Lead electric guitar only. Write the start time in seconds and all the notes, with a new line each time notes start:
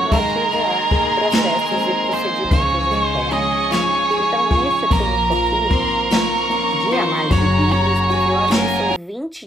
Already playing: C#5
0.13 A#4
2.13 C5
2.53 C#5
3.05 C5
3.33 D#5
3.72 C#5
4.93 A#4
6.93 C5
7.32 C#5
7.72 C#5
8.52 A#4